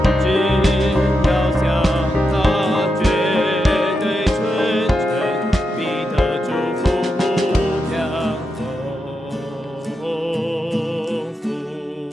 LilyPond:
<<
  \new Staff \with { instrumentName = "Grand piano" } { \time 4/4 \key ees \major \tempo 4 = 95 <d' ees' c''>8 <d' ees' g'>8 <d' ees' c''>8 <d' ees' c''>8 <d' ees' c''>8 <d' ees' c''>8 <d' ees' c''>8 <d' ees' g'>8 | <ees' aes' c''>8 <ees' aes' c''>8 <ees' aes' bes'>8 <ees' aes' c''>8 <ees' aes' d''>8 <ees' aes' d''>8 <ees' aes' c''>8 <ees' aes' c''>8 | <f' aes' c''>8 <f' aes' ees''>8 <f' aes' ees''>8 <f' aes' c''>8 <f' aes' c''>8 <f' aes' bes'>8 <f' aes' c''>8 <f' aes' c''>8 | <ees' g' bes'>1 | }
  \new Staff \with { instrumentName = "Grand piano" } { \clef bass \time 4/4 \key ees \major g,4. r2 r8 | <aes, ees>4. r2 r8 | c4. r2 r8 | ees,1 | }
  \new Staff \with { instrumentName = "Fingered electric bass" } { \clef bass \time 4/4 \key ees \major c,8 r16 c,16 c,8 c,8 c,8 c,8 c,8 c,8 | r1 | r1 | r1 | }
  \new DrumStaff \with { instrumentName = "Drums" } \drummode { \time 4/4 bd4 <bd sn>16 sn8. bd4 <bd sn>4 | bd4 <bd sn>4 bd4 <bd sn>4 | bd4 <bd sn>4 bd4 <bd sn>16 sn16 sn16 sn16 | <bd cymr>4 r4 r4 r4 | }
>>